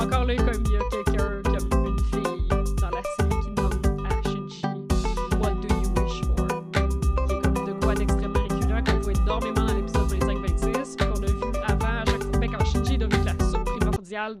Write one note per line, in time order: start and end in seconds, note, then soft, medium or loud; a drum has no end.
0.00 0.19 E3 medium
0.00 0.20 G3 medium
0.00 0.20 C4 medium
0.00 0.20 G4 medium
0.00 high agogo medium
0.00 shaker medium
0.12 0.32 B1 medium
0.12 low woodblock medium
0.12 shaker medium
0.38 0.90 A1 loud
0.38 0.59 E3 medium
0.38 0.59 A3 medium
0.38 0.59 C4 medium
0.38 0.60 G4 medium
0.38 0.47 A4 medium
0.38 kick medium
0.38 cross-stick medium
0.38 high agogo medium
0.38 shaker soft
0.53 shaker medium
0.65 kick loud
0.65 high agogo medium
0.65 shaker medium
0.81 0.87 B4 medium
0.92 1.00 C5 medium
0.92 high agogo medium
0.92 shaker medium
1.06 1.26 G1 medium
1.06 1.42 E3 medium
1.06 1.42 A3 medium
1.06 1.42 C4 medium
1.06 1.42 G4 medium
1.06 cross-stick loud
1.06 shaker medium
1.18 1.27 A4 medium
1.18 kick medium
1.18 high agogo medium
1.18 shaker medium
1.45 1.65 A1 loud
1.45 1.70 E3 medium
1.45 1.70 A3 medium
1.45 1.70 C4 medium
1.45 1.70 G4 medium
1.45 1.53 B4 medium
1.45 kick medium
1.45 cross-stick loud
1.45 high agogo medium
1.45 shaker soft
1.59 shaker medium
1.71 2.02 A1 loud
1.71 1.92 E3 medium
1.71 1.92 A3 medium
1.71 1.92 C4 medium
1.71 1.92 G4 loud
1.71 1.86 C5 medium
1.71 kick loud
1.71 shaker medium
1.86 high agogo medium
1.98 kick medium
1.98 shaker medium
2.12 2.32 E3 medium
2.12 2.32 A3 medium
2.12 2.32 C4 medium
2.12 2.32 G4 medium
2.12 high agogo medium
2.12 shaker medium
2.24 2.33 C5 medium
2.24 cross-stick loud
2.24 low woodblock medium
2.24 shaker medium
2.39 2.48 E1 medium
2.50 2.91 G1 loud
2.50 2.72 D3 medium
2.50 2.72 G3 medium
2.50 2.72 B3 medium
2.50 2.72 G4 medium
2.50 2.59 D5 medium
2.50 cross-stick medium
2.50 high agogo medium
2.50 shaker soft
2.66 shaker medium
2.78 kick loud
2.78 high agogo medium
2.78 shaker medium
2.93 2.99 B4 medium
3.04 3.12 D5 medium
3.04 high agogo medium
3.04 shaker medium
3.19 3.39 D2 medium
3.19 3.54 D3 medium
3.19 3.54 G3 medium
3.19 3.55 B3 medium
3.19 3.55 G4 medium
3.19 cross-stick loud
3.19 shaker medium
3.31 3.39 A4 medium
3.31 kick medium
3.31 high agogo medium
3.31 shaker medium
3.57 3.77 B1 medium
3.57 3.82 D3 medium
3.57 3.82 G3 medium
3.57 3.82 B3 medium
3.57 3.82 G4 medium
3.57 3.66 B4 medium
3.57 kick medium
3.57 cross-stick medium
3.57 open hi-hat medium
3.57 high agogo medium
3.57 shaker medium
3.71 cross-stick loud
3.71 shaker medium
3.84 4.15 G1 loud
3.84 4.04 D3 loud
3.84 4.04 G3 medium
3.84 4.05 B3 medium
3.84 4.05 G4 loud
3.84 kick loud
3.84 shaker medium
3.98 high agogo medium
4.10 4.19 A4 medium
4.10 kick medium
4.10 cross-stick medium
4.10 shaker medium
4.25 4.44 D3 medium
4.25 4.44 G3 medium
4.25 4.44 B3 medium
4.25 4.44 G4 medium
4.25 cross-stick medium
4.25 high agogo medium
4.25 shaker medium
4.63 4.84 D3 medium
4.63 4.84 G3 medium
4.63 4.84 B3 medium
4.63 4.84 G4 medium
4.63 4.72 G4 medium
4.90 5.21 E1 loud
4.90 5.28 E3 medium
4.90 10.97 E3 medium
4.90 5.28 G3 medium
4.90 6.74 G3 medium
4.90 5.28 B3 medium
4.90 6.74 B3 medium
4.90 6.74 F#4 medium
4.90 5.28 F#4 loud
4.90 kick loud
4.90 crash loud
4.90 high agogo medium
4.90 shaker medium
5.05 5.11 A4 medium
5.17 5.25 B4 medium
5.17 high agogo medium
5.17 shaker medium
5.31 5.40 G1 loud
5.31 5.67 E3 medium
5.31 5.67 G3 medium
5.31 5.67 B3 medium
5.31 5.67 F#4 medium
5.31 cross-stick loud
5.31 shaker medium
5.43 5.51 G4 medium
5.43 kick medium
5.43 high agogo medium
5.43 low woodblock medium
5.43 shaker medium
5.69 6.01 F#1 loud
5.69 5.94 E3 medium
5.69 5.94 G3 medium
5.69 5.94 B3 medium
5.69 5.95 F#4 medium
5.69 5.78 A4 medium
5.69 kick medium
5.69 cross-stick loud
5.69 open hi-hat medium
5.69 high agogo medium
5.69 shaker medium
5.84 shaker medium
5.96 6.17 E3 loud
5.96 6.17 G3 medium
5.96 6.17 B3 medium
5.96 6.17 F#4 loud
5.96 6.11 B4 medium
5.96 kick loud
5.96 shaker medium
6.11 high agogo medium
6.23 6.43 B1 medium
6.23 kick medium
6.23 shaker medium
6.37 6.57 E3 medium
6.37 6.57 G3 medium
6.37 6.57 B3 medium
6.37 6.57 F#4 medium
6.37 high agogo medium
6.37 shaker medium
6.49 6.57 B4 medium
6.49 cross-stick loud
6.49 low woodblock medium
6.49 shaker medium
6.75 6.96 C2 loud
6.75 6.96 E3 medium
6.75 6.96 G3 medium
6.75 8.86 G3 medium
6.75 10.97 C4 medium
6.75 6.97 C4 medium
6.75 8.86 G4 medium
6.75 6.97 G4 medium
6.75 6.84 D5 medium
6.75 cross-stick medium
6.75 clap medium
6.75 high agogo medium
6.75 shaker soft
6.91 shaker medium
7.02 7.33 C2 loud
7.02 kick loud
7.02 high agogo medium
7.02 shaker medium
7.18 7.24 C5 medium
7.29 7.37 D5 medium
7.29 high agogo medium
7.29 shaker medium
7.43 7.53 B1 loud
7.43 7.79 E3 medium
7.43 7.79 G3 medium
7.43 7.79 C4 medium
7.43 7.79 G4 medium
7.43 cross-stick loud
7.43 shaker medium
7.55 7.64 B4 medium
7.55 high agogo medium
7.55 low woodblock medium
7.55 shaker medium
7.82 8.13 A1 loud
7.82 8.07 E3 medium
7.82 8.07 G3 medium
7.82 8.07 C4 medium
7.82 8.07 G4 medium
7.82 7.90 C5 medium
7.82 kick medium
7.82 cross-stick loud
7.82 open hi-hat medium
7.82 high agogo medium
7.82 shaker medium
7.96 cross-stick loud
7.96 shaker medium
8.08 8.29 E3 medium
8.08 8.29 G3 medium
8.08 8.29 C4 medium
8.08 8.29 G4 loud
8.08 kick loud
8.08 shaker medium
8.23 high agogo medium
8.35 8.55 G1 loud
8.35 8.43 B4 medium
8.35 kick medium
8.35 cross-stick medium
8.35 shaker medium
8.50 8.69 E3 medium
8.50 8.69 G3 medium
8.50 8.69 C4 medium
8.50 8.69 G4 medium
8.50 high agogo medium
8.50 shaker medium
8.61 8.82 B1 loud
8.61 low woodblock medium
8.61 shaker medium
8.87 9.39 A1 loud
8.87 9.09 E3 medium
8.87 9.09 A3 medium
8.87 10.99 A3 medium
8.87 9.09 C4 medium
8.87 10.99 G4 medium
8.87 9.09 G4 medium
8.87 8.96 A4 medium
8.87 kick medium
8.87 cross-stick medium
8.87 clap medium
8.87 high agogo medium
8.87 shaker soft
9.03 shaker medium
9.15 kick loud
9.15 high agogo medium
9.15 shaker medium
9.30 9.36 B4 medium
9.41 9.50 C5 medium
9.41 high agogo loud
9.41 shaker medium
9.56 9.65 A1 medium
9.56 9.92 E3 medium
9.56 9.92 A3 medium
9.56 9.92 C4 medium
9.56 9.92 G4 medium
9.56 cross-stick loud
9.56 shaker medium
9.68 9.76 A4 medium
9.68 kick medium
9.68 high agogo medium
9.68 low woodblock medium
9.68 shaker medium
9.94 10.25 C2 medium
9.94 10.19 E3 medium
9.94 10.19 A3 medium
9.94 10.19 C4 medium
9.94 10.19 G4 medium
9.94 10.03 B4 medium
9.94 kick medium
9.94 cross-stick medium
9.94 open hi-hat medium
9.94 high agogo medium
9.94 shaker medium
10.09 shaker medium
10.21 10.41 E3 loud
10.21 10.42 A3 medium
10.21 10.42 C4 medium
10.21 10.42 G4 loud
10.21 10.35 C5 medium
10.21 kick loud
10.21 shaker medium
10.36 high agogo medium
10.48 10.68 E1 loud
10.48 kick medium
10.48 shaker medium
10.62 10.81 E3 medium
10.62 10.81 A3 medium
10.62 10.81 C4 medium
10.62 10.82 G4 medium
10.62 high agogo medium
10.62 shaker medium
10.74 10.82 C5 medium
10.74 cross-stick loud
10.74 low woodblock medium
10.74 shaker medium
11.00 11.21 G1 loud
11.00 11.21 D3 medium
11.00 13.37 D3 medium
11.00 11.21 G3 medium
11.00 13.96 G3 medium
11.00 11.21 B3 medium
11.00 13.96 B3 medium
11.00 13.37 G4 loud
11.00 11.21 G4 medium
11.00 11.09 D5 medium
11.00 cross-stick medium
11.00 clap medium
11.00 high agogo medium
11.00 shaker soft
11.15 shaker medium
11.27 11.58 G1 loud
11.27 kick loud
11.27 high agogo medium
11.27 shaker medium
11.42 11.49 B4 medium
11.54 11.62 D5 medium
11.54 high agogo medium
11.54 shaker medium
11.68 11.77 A1 loud
11.68 12.04 D3 medium
11.68 12.04 G3 medium
11.68 12.04 B3 medium
11.68 12.04 G4 medium
11.68 cross-stick loud
11.68 shaker medium
11.80 11.88 A4 medium
11.80 kick loud
11.80 high agogo medium
11.80 shaker medium
12.06 12.38 G1 medium
12.06 12.31 D3 medium
12.06 12.32 G3 medium
12.06 12.32 B3 medium
12.06 12.32 G4 medium
12.06 12.15 B4 medium
12.06 kick medium
12.06 cross-stick medium
12.06 clap loud
12.06 open hi-hat medium
12.06 high agogo medium
12.06 shaker medium
12.21 cross-stick loud
12.21 shaker medium
12.33 12.54 D3 loud
12.33 12.54 G3 medium
12.33 12.54 B3 medium
12.33 12.54 G4 loud
12.33 kick loud
12.33 shaker medium
12.48 high agogo medium
12.60 12.80 D2 loud
12.60 12.68 A4 medium
12.60 kick medium
12.60 cross-stick medium
12.60 shaker medium
12.74 12.94 D3 medium
12.74 12.94 G3 medium
12.74 12.94 B3 medium
12.74 12.94 G4 medium
12.74 high agogo medium
12.74 shaker medium
12.86 13.07 B1 loud
12.86 low woodblock medium
12.86 shaker medium
13.12 13.33 E2 medium
13.12 13.34 D3 medium
13.12 13.34 G3 medium
13.12 13.34 B3 medium
13.12 13.34 G4 medium
13.12 13.21 G4 medium
13.12 kick medium
13.12 cross-stick medium
13.12 clap medium
13.12 open hi-hat medium
13.12 high agogo medium
13.12 shaker soft
13.28 shaker medium
13.39 13.71 E1 loud
13.39 13.77 E3 medium
13.39 13.96 E3 medium
13.39 13.77 G3 medium
13.39 13.77 B3 medium
13.39 13.96 F#4 medium
13.39 13.78 F#4 loud
13.39 kick loud
13.39 high agogo medium
13.39 shaker medium
13.55 13.61 A4 medium
13.66 13.74 B4 medium
13.66 high agogo medium
13.66 shaker medium
13.80 13.90 G1 medium
13.80 13.96 E3 medium
13.80 13.96 G3 medium
13.80 13.96 B3 medium
13.80 13.96 F#4 medium
13.80 cross-stick loud
13.80 shaker medium
13.93 13.96 G4 medium
13.93 kick loud
13.93 high agogo medium
13.93 low woodblock medium
13.93 shaker medium